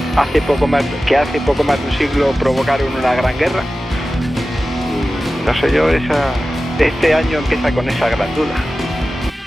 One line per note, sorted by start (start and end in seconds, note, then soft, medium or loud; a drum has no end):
0.00 0.11 E1 loud
0.00 0.11 E2 loud
0.00 0.11 B2 loud
0.00 0.11 E3 loud
0.11 0.34 F1 medium
0.11 0.32 F2 medium
0.11 0.33 C3 loud
0.11 0.33 F3 loud
0.11 kick loud
0.32 0.56 E1 loud
0.32 0.55 E2 loud
0.32 0.55 B2 loud
0.32 0.56 E3 loud
0.32 kick loud
0.37 0.58 E2 medium
0.37 0.58 B2 loud
0.37 0.58 E3 loud
0.37 crash medium
0.56 0.78 E1 medium
0.56 0.74 E2 medium
0.56 0.74 B2 medium
0.56 kick medium
0.78 1.00 A#1 loud
0.78 1.00 A#2 loud
0.78 1.00 F3 medium
0.78 1.01 A#3 loud
0.78 snare loud
0.78 crash medium
1.00 1.43 E1 medium
1.00 1.45 E2 medium
1.00 1.45 B2 loud
1.00 1.45 E3 loud
1.00 kick loud
1.25 crash medium
1.46 1.67 F1 medium
1.46 1.68 F2 medium
1.46 1.68 C3 loud
1.46 1.68 F3 loud
1.46 kick loud
1.69 1.89 E1 loud
1.69 1.90 E2 medium
1.69 1.90 B2 loud
1.69 1.91 E3 loud
1.69 snare loud
1.69 crash medium
1.90 2.11 F1 loud
1.90 2.12 F2 loud
1.90 2.12 C3 medium
1.90 2.13 F3 loud
1.90 kick loud
2.12 2.34 E1 loud
2.12 2.34 E2 medium
2.12 2.34 B2 loud
2.12 2.35 E3 loud
2.12 kick loud
2.12 crash medium
2.35 2.56 E1 medium
2.35 2.53 E2 medium
2.35 2.53 B2 medium
2.35 kick loud
2.57 2.79 A#1 loud
2.57 2.79 A#2 loud
2.57 2.79 F3 loud
2.57 2.79 A#3 loud
2.57 snare loud
2.57 crash medium
2.80 3.21 E1 medium
2.80 3.24 E2 medium
2.80 3.24 B2 loud
2.80 3.24 E3 medium
2.80 kick loud
3.02 crash medium
3.25 3.45 F1 medium
3.25 3.47 F2 medium
3.25 3.46 C3 medium
3.25 3.46 F3 loud
3.25 kick loud
3.46 3.88 A#1 medium
3.46 3.90 A#2 medium
3.46 3.91 F3 medium
3.46 3.91 A#3 medium
3.46 snare loud
3.46 crash medium
3.91 4.12 E1 medium
3.91 4.12 E2 medium
3.91 4.12 B2 medium
3.91 4.13 E3 loud
3.91 kick loud
3.91 crash medium
4.14 4.34 E1 medium
4.14 4.31 E2 medium
4.14 4.31 B2 medium
4.14 kick loud
4.34 4.56 A#1 medium
4.34 4.56 A#2 medium
4.34 4.57 F3 loud
4.34 4.57 A#3 loud
4.34 snare loud
4.34 crash medium
4.56 4.99 E1 loud
4.56 5.00 E2 medium
4.56 5.01 B2 medium
4.56 5.01 E3 medium
4.56 kick loud
4.81 crash medium
5.00 5.23 F1 medium
5.00 5.23 F2 medium
5.00 5.23 C3 loud
5.00 5.24 F3 loud
5.00 kick loud
5.23 5.45 E1 loud
5.23 5.44 E2 medium
5.23 5.45 B2 medium
5.23 5.46 E3 loud
5.23 snare loud
5.23 crash medium
5.45 5.67 F1 medium
5.45 5.67 F2 medium
5.45 5.68 C3 medium
5.45 5.68 F3 loud
5.45 kick loud
5.67 5.89 E1 loud
5.67 5.89 E2 medium
5.67 5.89 B2 medium
5.67 5.90 E3 loud
5.67 kick loud
5.67 crash medium
5.90 6.12 E1 medium
5.90 6.08 E2 medium
5.90 6.08 B2 medium
5.90 kick medium
6.10 6.33 A#1 loud
6.10 6.33 A#2 medium
6.10 6.33 F3 medium
6.10 6.34 A#3 loud
6.10 snare loud
6.10 crash medium
6.14 6.35 A#2 medium
6.14 6.36 F3 loud
6.33 6.77 E1 loud
6.33 6.76 E2 medium
6.33 6.77 B2 loud
6.33 6.77 E3 loud
6.33 kick loud
6.58 crash medium
6.76 7.00 F1 medium
6.76 6.98 F2 medium
6.76 7.00 C3 loud
6.76 7.00 F3 loud
6.76 kick loud
6.99 7.23 E1 loud
6.99 7.21 E2 loud
6.99 7.22 B2 loud
6.99 7.22 E3 loud
6.99 snare loud
6.99 crash medium
7.21 7.44 F1 medium
7.21 7.44 F2 medium
7.21 7.44 C3 loud
7.21 7.45 F3 loud
7.21 kick loud
7.44 7.66 E1 loud
7.44 7.67 E2 loud
7.44 7.67 B2 medium
7.44 7.67 E3 medium
7.44 kick loud
7.44 crash medium
7.68 7.89 E1 medium
7.68 7.86 E2 medium
7.68 7.86 B2 medium
7.68 kick loud
7.89 8.11 A#1 loud
7.89 8.12 A#2 medium
7.89 8.12 F3 medium
7.89 8.13 A#3 loud
7.89 snare loud
7.89 crash medium
8.12 8.54 E1 medium
8.12 8.56 E2 loud
8.12 8.56 B2 loud
8.12 8.57 E3 loud
8.12 kick loud
8.35 crash medium
8.56 8.78 F1 medium
8.56 8.77 F2 loud
8.56 8.78 C3 medium
8.56 8.78 F3 loud
8.56 kick loud
8.78 9.00 E1 medium
8.78 9.00 E2 loud
8.78 9.00 B2 loud
8.78 9.00 E3 loud
8.78 snare loud
8.78 crash medium
9.01 9.22 F1 medium
9.01 9.22 F2 medium
9.01 9.22 C3 loud
9.01 9.23 F3 loud
9.01 kick loud
9.22 9.30 E1 loud
9.22 9.30 E2 medium
9.22 9.30 B2 loud
9.22 9.30 E3 loud
9.22 kick loud
9.22 crash medium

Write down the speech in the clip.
hace poco más que hace poco más de un siglo provocaron una gran guerra? Mm, No sé yo, esa este año empieza con esa gran duda.